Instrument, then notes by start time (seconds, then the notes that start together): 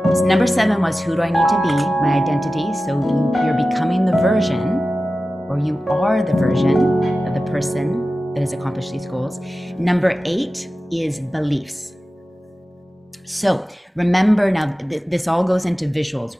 grand piano
0.04 F#2 C#5
1.34 G#5 A5
1.39 B5 C#6
1.45 E6
2.01 C#4 E4
3.02 A3 B3 C#4 E4
3.35 F#5
4.13 F#2 E5
5.87 C#5
6.33 F#2
6.40 C#3
6.47 A3
6.55 C#4
6.62 F#4
6.69 A4
6.75 F#5